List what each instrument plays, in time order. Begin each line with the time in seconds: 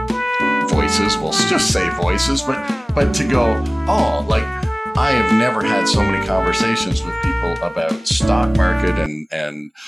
Already playing: muted trumpet A4
0.08 muted trumpet B4, snare, hi-hat pedal, ride, shaker
0.28 shaker
0.39 grand piano A3 C#4 D4 F#4, ride, low conga, shaker
0.61 ride, shaker
0.72 upright bass E2, grand piano F#3 A3 D4 F#5, muted trumpet A4, kick, ride, shaker
0.78 grand piano G3
0.94 snare, shaker
1.05 upright bass A1, ride, shaker
1.26 muted trumpet G4, ride, shaker
1.38 snare, hi-hat pedal, ride, shaker
1.58 muted upright bass stroke, snare, high conga, shaker
1.69 upright bass C#2, kick, ride, low conga, shaker
1.74 muted trumpet F#4
1.91 snare, ride, shaker
2.02 upright bass B1, muted trumpet E4, kick, ride, shaker
2.25 high conga, shaker
2.35 ride, shaker
2.39 muted trumpet D4
2.55 ride, high conga, shaker
2.68 snare, hi-hat pedal, ride, shaker
2.89 kick, shaker
3.00 upright bass C#2, grand piano G3 A3 D4 F#4, kick, ride, low conga, shaker
3.21 ride, shaker
3.28 muted trumpet F4
3.33 upright bass D2, grand piano A3 C#4 E4 F#4, muted trumpet F#4, kick, ride, shaker
3.54 snare, shaker
3.66 muted trumpet E4, ride, shaker
3.86 ride, shaker
3.98 snare, hi-hat pedal, ride, shaker
4.19 snare, high conga, shaker
4.30 upright bass C#2, muted trumpet F#4, kick, ride, low conga, shaker
4.51 shaker
4.63 muted trumpet A4, kick, ride, shaker
4.85 high conga, shaker
4.95 upright bass D2, muted trumpet A4, kick, ride, shaker
5.17 high conga, shaker
5.28 snare, hi-hat pedal, ride, shaker
5.48 shaker
5.61 grand piano A3 C#4 E4 A4, muted trumpet B4, ride, low conga, shaker
5.81 ride, shaker
5.93 upright bass G1, grand piano G3 A#3 D4 G4, muted trumpet A#4, kick, ride, shaker
6.15 snare, shaker
6.26 upright bass A#1, muted trumpet A4, ride, shaker
6.47 ride, shaker
6.58 snare, hi-hat pedal, ride, shaker
6.80 muted upright bass stroke, snare, high conga, shaker
6.91 upright bass A1, muted trumpet A#4, kick, ride, low conga, shaker
7.11 shaker
7.23 upright bass A#1, kick, ride, shaker
7.46 high conga, shaker
7.56 ride, shaker
7.77 high conga, shaker
7.89 snare, hi-hat pedal, ride, shaker
8.09 kick, shaker
8.20 upright bass B1, grand piano A3 D4 E4 C#5, kick, ride, low conga, shaker
8.42 ride, shaker
8.54 muted trumpet D4, kick, ride, shaker
8.76 snare, shaker
8.87 ride, shaker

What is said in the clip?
voices. We'll just say voices, but, but to go, oh, like, I have never had so many conversations with people about stock market and and